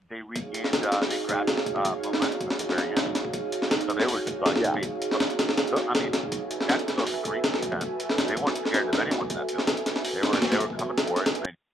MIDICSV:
0, 0, Header, 1, 3, 480
1, 0, Start_track
1, 0, Tempo, 372671
1, 459, Time_signature, 4, 2, 24, 8
1, 14755, End_track
2, 0, Start_track
2, 0, Title_t, "Analog synth pad"
2, 0, Program_c, 0, 89
2, 461, Note_on_c, 0, 63, 84
2, 461, Note_on_c, 0, 73, 78
2, 462, Note_on_c, 0, 68, 80
2, 463, Note_on_c, 0, 66, 77
2, 463, Note_on_c, 0, 77, 92
2, 1152, Note_off_c, 0, 63, 0
2, 1152, Note_off_c, 0, 73, 0
2, 1153, Note_off_c, 0, 66, 0
2, 1153, Note_off_c, 0, 68, 0
2, 1153, Note_off_c, 0, 77, 0
2, 1177, Note_on_c, 0, 66, 79
2, 1178, Note_on_c, 0, 63, 84
2, 1178, Note_on_c, 0, 68, 81
2, 1178, Note_on_c, 0, 77, 94
2, 1179, Note_on_c, 0, 73, 79
2, 2350, Note_off_c, 0, 66, 0
2, 2351, Note_off_c, 0, 63, 0
2, 2351, Note_off_c, 0, 68, 0
2, 2351, Note_off_c, 0, 73, 0
2, 2351, Note_off_c, 0, 77, 0
2, 2370, Note_on_c, 0, 73, 88
2, 2371, Note_on_c, 0, 66, 87
2, 2373, Note_on_c, 0, 63, 97
2, 2373, Note_on_c, 0, 68, 88
2, 2374, Note_on_c, 0, 77, 108
2, 3067, Note_off_c, 0, 66, 0
2, 3067, Note_off_c, 0, 73, 0
2, 3068, Note_off_c, 0, 63, 0
2, 3068, Note_off_c, 0, 68, 0
2, 3069, Note_off_c, 0, 77, 0
2, 3091, Note_on_c, 0, 77, 94
2, 3092, Note_on_c, 0, 66, 83
2, 3093, Note_on_c, 0, 68, 81
2, 3094, Note_on_c, 0, 63, 87
2, 3095, Note_on_c, 0, 73, 82
2, 4268, Note_off_c, 0, 66, 0
2, 4268, Note_off_c, 0, 68, 0
2, 4268, Note_off_c, 0, 77, 0
2, 4269, Note_off_c, 0, 63, 0
2, 4269, Note_off_c, 0, 73, 0
2, 4285, Note_on_c, 0, 66, 80
2, 4285, Note_on_c, 0, 77, 92
2, 4286, Note_on_c, 0, 63, 85
2, 4286, Note_on_c, 0, 73, 78
2, 4289, Note_on_c, 0, 68, 76
2, 4984, Note_off_c, 0, 66, 0
2, 4984, Note_off_c, 0, 77, 0
2, 4985, Note_off_c, 0, 63, 0
2, 4985, Note_off_c, 0, 73, 0
2, 4986, Note_off_c, 0, 68, 0
2, 5007, Note_on_c, 0, 66, 79
2, 5008, Note_on_c, 0, 63, 83
2, 5008, Note_on_c, 0, 73, 83
2, 5009, Note_on_c, 0, 77, 96
2, 5010, Note_on_c, 0, 68, 82
2, 6185, Note_off_c, 0, 66, 0
2, 6186, Note_off_c, 0, 63, 0
2, 6186, Note_off_c, 0, 73, 0
2, 6186, Note_off_c, 0, 77, 0
2, 6187, Note_off_c, 0, 68, 0
2, 6213, Note_on_c, 0, 68, 89
2, 6214, Note_on_c, 0, 73, 87
2, 6215, Note_on_c, 0, 66, 88
2, 6215, Note_on_c, 0, 77, 108
2, 6218, Note_on_c, 0, 63, 97
2, 6908, Note_off_c, 0, 68, 0
2, 6909, Note_off_c, 0, 66, 0
2, 6909, Note_off_c, 0, 73, 0
2, 6909, Note_off_c, 0, 77, 0
2, 6911, Note_off_c, 0, 63, 0
2, 6940, Note_on_c, 0, 63, 92
2, 6940, Note_on_c, 0, 68, 81
2, 6941, Note_on_c, 0, 66, 84
2, 6941, Note_on_c, 0, 73, 82
2, 6943, Note_on_c, 0, 77, 94
2, 8112, Note_off_c, 0, 63, 0
2, 8112, Note_off_c, 0, 66, 0
2, 8112, Note_off_c, 0, 68, 0
2, 8112, Note_off_c, 0, 73, 0
2, 8113, Note_off_c, 0, 77, 0
2, 8135, Note_on_c, 0, 71, 81
2, 8137, Note_on_c, 0, 69, 77
2, 8137, Note_on_c, 0, 80, 92
2, 8138, Note_on_c, 0, 66, 85
2, 8138, Note_on_c, 0, 76, 78
2, 8829, Note_off_c, 0, 71, 0
2, 8830, Note_off_c, 0, 69, 0
2, 8830, Note_off_c, 0, 80, 0
2, 8831, Note_off_c, 0, 66, 0
2, 8831, Note_off_c, 0, 76, 0
2, 8856, Note_on_c, 0, 66, 89
2, 8856, Note_on_c, 0, 80, 97
2, 8859, Note_on_c, 0, 69, 81
2, 8859, Note_on_c, 0, 71, 77
2, 8860, Note_on_c, 0, 76, 83
2, 10030, Note_off_c, 0, 66, 0
2, 10030, Note_off_c, 0, 80, 0
2, 10031, Note_off_c, 0, 69, 0
2, 10031, Note_off_c, 0, 71, 0
2, 10032, Note_off_c, 0, 76, 0
2, 10058, Note_on_c, 0, 69, 86
2, 10059, Note_on_c, 0, 66, 98
2, 10059, Note_on_c, 0, 71, 86
2, 10059, Note_on_c, 0, 80, 110
2, 10061, Note_on_c, 0, 76, 86
2, 10751, Note_off_c, 0, 66, 0
2, 10751, Note_off_c, 0, 69, 0
2, 10751, Note_off_c, 0, 71, 0
2, 10751, Note_off_c, 0, 80, 0
2, 10752, Note_off_c, 0, 76, 0
2, 10780, Note_on_c, 0, 66, 91
2, 10781, Note_on_c, 0, 76, 81
2, 10782, Note_on_c, 0, 69, 81
2, 10782, Note_on_c, 0, 71, 81
2, 10784, Note_on_c, 0, 80, 98
2, 11952, Note_off_c, 0, 66, 0
2, 11953, Note_off_c, 0, 69, 0
2, 11953, Note_off_c, 0, 71, 0
2, 11953, Note_off_c, 0, 76, 0
2, 11954, Note_off_c, 0, 80, 0
2, 11976, Note_on_c, 0, 76, 77
2, 11977, Note_on_c, 0, 66, 84
2, 11977, Note_on_c, 0, 69, 80
2, 11977, Note_on_c, 0, 71, 77
2, 11977, Note_on_c, 0, 80, 95
2, 12670, Note_off_c, 0, 66, 0
2, 12670, Note_off_c, 0, 69, 0
2, 12670, Note_off_c, 0, 71, 0
2, 12670, Note_off_c, 0, 76, 0
2, 12670, Note_off_c, 0, 80, 0
2, 12693, Note_on_c, 0, 80, 97
2, 12695, Note_on_c, 0, 71, 82
2, 12695, Note_on_c, 0, 76, 80
2, 12696, Note_on_c, 0, 69, 79
2, 12697, Note_on_c, 0, 66, 86
2, 13868, Note_off_c, 0, 80, 0
2, 13869, Note_off_c, 0, 71, 0
2, 13869, Note_off_c, 0, 76, 0
2, 13870, Note_off_c, 0, 66, 0
2, 13870, Note_off_c, 0, 69, 0
2, 13892, Note_on_c, 0, 80, 109
2, 13893, Note_on_c, 0, 76, 88
2, 13895, Note_on_c, 0, 66, 96
2, 13895, Note_on_c, 0, 69, 91
2, 13895, Note_on_c, 0, 71, 89
2, 14587, Note_off_c, 0, 80, 0
2, 14588, Note_off_c, 0, 76, 0
2, 14589, Note_off_c, 0, 66, 0
2, 14589, Note_off_c, 0, 69, 0
2, 14589, Note_off_c, 0, 71, 0
2, 14612, Note_on_c, 0, 66, 90
2, 14612, Note_on_c, 0, 69, 83
2, 14612, Note_on_c, 0, 71, 79
2, 14612, Note_on_c, 0, 76, 84
2, 14612, Note_on_c, 0, 80, 97
2, 14755, Note_off_c, 0, 66, 0
2, 14755, Note_off_c, 0, 69, 0
2, 14755, Note_off_c, 0, 71, 0
2, 14755, Note_off_c, 0, 76, 0
2, 14755, Note_off_c, 0, 80, 0
2, 14755, End_track
3, 0, Start_track
3, 0, Title_t, "Drums"
3, 458, Note_on_c, 9, 36, 89
3, 458, Note_on_c, 9, 42, 75
3, 587, Note_off_c, 9, 36, 0
3, 587, Note_off_c, 9, 42, 0
3, 700, Note_on_c, 9, 42, 57
3, 827, Note_on_c, 9, 38, 34
3, 829, Note_off_c, 9, 42, 0
3, 941, Note_off_c, 9, 38, 0
3, 941, Note_on_c, 9, 38, 100
3, 941, Note_on_c, 9, 42, 75
3, 1070, Note_off_c, 9, 38, 0
3, 1070, Note_off_c, 9, 42, 0
3, 1070, Note_on_c, 9, 42, 38
3, 1183, Note_off_c, 9, 42, 0
3, 1183, Note_on_c, 9, 38, 35
3, 1183, Note_on_c, 9, 42, 62
3, 1309, Note_off_c, 9, 38, 0
3, 1309, Note_on_c, 9, 38, 41
3, 1312, Note_off_c, 9, 42, 0
3, 1423, Note_on_c, 9, 46, 69
3, 1438, Note_off_c, 9, 38, 0
3, 1552, Note_off_c, 9, 46, 0
3, 1660, Note_on_c, 9, 36, 83
3, 1660, Note_on_c, 9, 42, 61
3, 1789, Note_off_c, 9, 36, 0
3, 1789, Note_off_c, 9, 42, 0
3, 1900, Note_on_c, 9, 38, 103
3, 1900, Note_on_c, 9, 42, 78
3, 2029, Note_off_c, 9, 38, 0
3, 2029, Note_off_c, 9, 42, 0
3, 2029, Note_on_c, 9, 38, 43
3, 2140, Note_on_c, 9, 36, 82
3, 2144, Note_on_c, 9, 42, 60
3, 2158, Note_off_c, 9, 38, 0
3, 2265, Note_off_c, 9, 36, 0
3, 2265, Note_on_c, 9, 36, 81
3, 2272, Note_off_c, 9, 42, 0
3, 2379, Note_off_c, 9, 36, 0
3, 2379, Note_on_c, 9, 36, 92
3, 2382, Note_on_c, 9, 42, 76
3, 2508, Note_off_c, 9, 36, 0
3, 2511, Note_off_c, 9, 42, 0
3, 2621, Note_on_c, 9, 42, 59
3, 2747, Note_on_c, 9, 38, 39
3, 2750, Note_off_c, 9, 42, 0
3, 2859, Note_off_c, 9, 38, 0
3, 2859, Note_on_c, 9, 38, 100
3, 2859, Note_on_c, 9, 42, 76
3, 2986, Note_off_c, 9, 42, 0
3, 2986, Note_on_c, 9, 42, 38
3, 2987, Note_off_c, 9, 38, 0
3, 3098, Note_off_c, 9, 42, 0
3, 3098, Note_on_c, 9, 36, 86
3, 3098, Note_on_c, 9, 42, 59
3, 3225, Note_on_c, 9, 38, 50
3, 3227, Note_off_c, 9, 36, 0
3, 3227, Note_off_c, 9, 42, 0
3, 3338, Note_on_c, 9, 42, 76
3, 3354, Note_off_c, 9, 38, 0
3, 3466, Note_on_c, 9, 38, 35
3, 3467, Note_off_c, 9, 42, 0
3, 3581, Note_off_c, 9, 38, 0
3, 3581, Note_on_c, 9, 38, 46
3, 3581, Note_on_c, 9, 42, 60
3, 3710, Note_off_c, 9, 38, 0
3, 3710, Note_off_c, 9, 42, 0
3, 3820, Note_on_c, 9, 38, 103
3, 3820, Note_on_c, 9, 42, 75
3, 3944, Note_on_c, 9, 36, 86
3, 3949, Note_off_c, 9, 38, 0
3, 3949, Note_off_c, 9, 42, 0
3, 4059, Note_on_c, 9, 38, 51
3, 4059, Note_on_c, 9, 42, 61
3, 4072, Note_off_c, 9, 36, 0
3, 4183, Note_on_c, 9, 36, 81
3, 4187, Note_off_c, 9, 38, 0
3, 4187, Note_off_c, 9, 42, 0
3, 4296, Note_on_c, 9, 42, 75
3, 4297, Note_off_c, 9, 36, 0
3, 4297, Note_on_c, 9, 36, 91
3, 4425, Note_off_c, 9, 42, 0
3, 4426, Note_off_c, 9, 36, 0
3, 4538, Note_on_c, 9, 42, 57
3, 4664, Note_on_c, 9, 38, 36
3, 4667, Note_off_c, 9, 42, 0
3, 4779, Note_off_c, 9, 38, 0
3, 4779, Note_on_c, 9, 38, 101
3, 4779, Note_on_c, 9, 42, 76
3, 4904, Note_off_c, 9, 42, 0
3, 4904, Note_on_c, 9, 42, 39
3, 4908, Note_off_c, 9, 38, 0
3, 5020, Note_off_c, 9, 42, 0
3, 5020, Note_on_c, 9, 42, 61
3, 5146, Note_on_c, 9, 38, 41
3, 5149, Note_off_c, 9, 42, 0
3, 5260, Note_on_c, 9, 46, 69
3, 5275, Note_off_c, 9, 38, 0
3, 5388, Note_off_c, 9, 46, 0
3, 5498, Note_on_c, 9, 36, 84
3, 5500, Note_on_c, 9, 42, 58
3, 5627, Note_off_c, 9, 36, 0
3, 5629, Note_off_c, 9, 42, 0
3, 5741, Note_on_c, 9, 38, 104
3, 5741, Note_on_c, 9, 42, 75
3, 5868, Note_off_c, 9, 38, 0
3, 5868, Note_on_c, 9, 38, 44
3, 5869, Note_off_c, 9, 42, 0
3, 5979, Note_on_c, 9, 36, 84
3, 5981, Note_on_c, 9, 42, 59
3, 5997, Note_off_c, 9, 38, 0
3, 6105, Note_off_c, 9, 36, 0
3, 6105, Note_on_c, 9, 36, 88
3, 6110, Note_off_c, 9, 42, 0
3, 6218, Note_off_c, 9, 36, 0
3, 6218, Note_on_c, 9, 36, 93
3, 6219, Note_on_c, 9, 42, 76
3, 6347, Note_off_c, 9, 36, 0
3, 6348, Note_off_c, 9, 42, 0
3, 6462, Note_on_c, 9, 42, 59
3, 6588, Note_on_c, 9, 38, 38
3, 6591, Note_off_c, 9, 42, 0
3, 6701, Note_off_c, 9, 38, 0
3, 6701, Note_on_c, 9, 38, 102
3, 6701, Note_on_c, 9, 42, 75
3, 6828, Note_off_c, 9, 42, 0
3, 6828, Note_on_c, 9, 42, 40
3, 6830, Note_off_c, 9, 38, 0
3, 6942, Note_off_c, 9, 42, 0
3, 6942, Note_on_c, 9, 38, 93
3, 6942, Note_on_c, 9, 42, 69
3, 7069, Note_off_c, 9, 38, 0
3, 7069, Note_on_c, 9, 38, 51
3, 7071, Note_off_c, 9, 42, 0
3, 7181, Note_off_c, 9, 38, 0
3, 7181, Note_on_c, 9, 38, 86
3, 7181, Note_on_c, 9, 42, 68
3, 7309, Note_off_c, 9, 38, 0
3, 7309, Note_off_c, 9, 42, 0
3, 7309, Note_on_c, 9, 42, 35
3, 7423, Note_off_c, 9, 42, 0
3, 7423, Note_on_c, 9, 38, 32
3, 7423, Note_on_c, 9, 42, 55
3, 7552, Note_off_c, 9, 38, 0
3, 7552, Note_off_c, 9, 42, 0
3, 7660, Note_on_c, 9, 38, 105
3, 7660, Note_on_c, 9, 42, 79
3, 7785, Note_on_c, 9, 36, 84
3, 7789, Note_off_c, 9, 38, 0
3, 7789, Note_off_c, 9, 42, 0
3, 7900, Note_on_c, 9, 38, 52
3, 7900, Note_on_c, 9, 42, 60
3, 7914, Note_off_c, 9, 36, 0
3, 8025, Note_on_c, 9, 36, 82
3, 8028, Note_off_c, 9, 38, 0
3, 8028, Note_off_c, 9, 42, 0
3, 8139, Note_off_c, 9, 36, 0
3, 8139, Note_on_c, 9, 36, 94
3, 8139, Note_on_c, 9, 42, 74
3, 8268, Note_off_c, 9, 36, 0
3, 8268, Note_off_c, 9, 42, 0
3, 8381, Note_on_c, 9, 42, 58
3, 8508, Note_on_c, 9, 38, 36
3, 8510, Note_off_c, 9, 42, 0
3, 8621, Note_off_c, 9, 38, 0
3, 8621, Note_on_c, 9, 38, 104
3, 8621, Note_on_c, 9, 42, 77
3, 8748, Note_off_c, 9, 42, 0
3, 8748, Note_on_c, 9, 42, 39
3, 8750, Note_off_c, 9, 38, 0
3, 8863, Note_off_c, 9, 42, 0
3, 8863, Note_on_c, 9, 38, 35
3, 8863, Note_on_c, 9, 42, 61
3, 8988, Note_off_c, 9, 38, 0
3, 8988, Note_on_c, 9, 38, 41
3, 8992, Note_off_c, 9, 42, 0
3, 9101, Note_on_c, 9, 46, 72
3, 9117, Note_off_c, 9, 38, 0
3, 9230, Note_off_c, 9, 46, 0
3, 9339, Note_on_c, 9, 36, 83
3, 9339, Note_on_c, 9, 42, 60
3, 9468, Note_off_c, 9, 36, 0
3, 9468, Note_off_c, 9, 42, 0
3, 9580, Note_on_c, 9, 38, 105
3, 9580, Note_on_c, 9, 42, 79
3, 9708, Note_off_c, 9, 38, 0
3, 9708, Note_on_c, 9, 38, 43
3, 9709, Note_off_c, 9, 42, 0
3, 9819, Note_on_c, 9, 36, 87
3, 9821, Note_on_c, 9, 42, 61
3, 9837, Note_off_c, 9, 38, 0
3, 9945, Note_off_c, 9, 36, 0
3, 9945, Note_on_c, 9, 36, 87
3, 9949, Note_off_c, 9, 42, 0
3, 10059, Note_off_c, 9, 36, 0
3, 10059, Note_on_c, 9, 36, 96
3, 10059, Note_on_c, 9, 42, 76
3, 10188, Note_off_c, 9, 36, 0
3, 10188, Note_off_c, 9, 42, 0
3, 10301, Note_on_c, 9, 42, 61
3, 10426, Note_on_c, 9, 38, 41
3, 10430, Note_off_c, 9, 42, 0
3, 10539, Note_off_c, 9, 38, 0
3, 10539, Note_on_c, 9, 38, 100
3, 10539, Note_on_c, 9, 42, 78
3, 10665, Note_off_c, 9, 42, 0
3, 10665, Note_on_c, 9, 42, 39
3, 10668, Note_off_c, 9, 38, 0
3, 10779, Note_off_c, 9, 42, 0
3, 10779, Note_on_c, 9, 36, 85
3, 10779, Note_on_c, 9, 42, 59
3, 10907, Note_on_c, 9, 38, 53
3, 10908, Note_off_c, 9, 36, 0
3, 10908, Note_off_c, 9, 42, 0
3, 11019, Note_on_c, 9, 42, 79
3, 11036, Note_off_c, 9, 38, 0
3, 11147, Note_on_c, 9, 38, 36
3, 11148, Note_off_c, 9, 42, 0
3, 11259, Note_off_c, 9, 38, 0
3, 11259, Note_on_c, 9, 38, 49
3, 11259, Note_on_c, 9, 42, 61
3, 11388, Note_off_c, 9, 38, 0
3, 11388, Note_off_c, 9, 42, 0
3, 11500, Note_on_c, 9, 38, 103
3, 11500, Note_on_c, 9, 42, 79
3, 11624, Note_on_c, 9, 36, 83
3, 11628, Note_off_c, 9, 38, 0
3, 11628, Note_off_c, 9, 42, 0
3, 11738, Note_on_c, 9, 38, 53
3, 11738, Note_on_c, 9, 42, 61
3, 11753, Note_off_c, 9, 36, 0
3, 11864, Note_on_c, 9, 36, 86
3, 11867, Note_off_c, 9, 38, 0
3, 11867, Note_off_c, 9, 42, 0
3, 11977, Note_on_c, 9, 42, 75
3, 11978, Note_off_c, 9, 36, 0
3, 11978, Note_on_c, 9, 36, 95
3, 12106, Note_off_c, 9, 42, 0
3, 12107, Note_off_c, 9, 36, 0
3, 12217, Note_on_c, 9, 42, 60
3, 12344, Note_on_c, 9, 38, 37
3, 12346, Note_off_c, 9, 42, 0
3, 12459, Note_off_c, 9, 38, 0
3, 12459, Note_on_c, 9, 38, 105
3, 12459, Note_on_c, 9, 42, 79
3, 12585, Note_off_c, 9, 42, 0
3, 12585, Note_on_c, 9, 42, 40
3, 12588, Note_off_c, 9, 38, 0
3, 12701, Note_off_c, 9, 42, 0
3, 12701, Note_on_c, 9, 38, 36
3, 12701, Note_on_c, 9, 42, 63
3, 12826, Note_off_c, 9, 38, 0
3, 12826, Note_on_c, 9, 38, 44
3, 12830, Note_off_c, 9, 42, 0
3, 12939, Note_on_c, 9, 46, 70
3, 12954, Note_off_c, 9, 38, 0
3, 13068, Note_off_c, 9, 46, 0
3, 13178, Note_on_c, 9, 38, 92
3, 13178, Note_on_c, 9, 42, 70
3, 13305, Note_off_c, 9, 38, 0
3, 13305, Note_off_c, 9, 42, 0
3, 13305, Note_on_c, 9, 38, 94
3, 13305, Note_on_c, 9, 42, 71
3, 13420, Note_off_c, 9, 38, 0
3, 13420, Note_off_c, 9, 42, 0
3, 13420, Note_on_c, 9, 38, 91
3, 13420, Note_on_c, 9, 42, 70
3, 13547, Note_off_c, 9, 38, 0
3, 13547, Note_off_c, 9, 42, 0
3, 13547, Note_on_c, 9, 38, 90
3, 13547, Note_on_c, 9, 42, 72
3, 13658, Note_on_c, 9, 36, 85
3, 13659, Note_off_c, 9, 42, 0
3, 13659, Note_on_c, 9, 42, 63
3, 13675, Note_off_c, 9, 38, 0
3, 13785, Note_off_c, 9, 36, 0
3, 13785, Note_on_c, 9, 36, 85
3, 13788, Note_off_c, 9, 42, 0
3, 13898, Note_off_c, 9, 36, 0
3, 13898, Note_on_c, 9, 36, 95
3, 13898, Note_on_c, 9, 42, 77
3, 14026, Note_off_c, 9, 36, 0
3, 14027, Note_off_c, 9, 42, 0
3, 14137, Note_on_c, 9, 38, 94
3, 14137, Note_on_c, 9, 42, 70
3, 14264, Note_off_c, 9, 42, 0
3, 14264, Note_on_c, 9, 42, 34
3, 14265, Note_off_c, 9, 38, 0
3, 14376, Note_off_c, 9, 42, 0
3, 14376, Note_on_c, 9, 38, 30
3, 14376, Note_on_c, 9, 42, 54
3, 14503, Note_off_c, 9, 38, 0
3, 14503, Note_off_c, 9, 42, 0
3, 14503, Note_on_c, 9, 38, 94
3, 14503, Note_on_c, 9, 42, 73
3, 14619, Note_off_c, 9, 42, 0
3, 14619, Note_on_c, 9, 42, 37
3, 14632, Note_off_c, 9, 38, 0
3, 14748, Note_off_c, 9, 42, 0
3, 14755, End_track
0, 0, End_of_file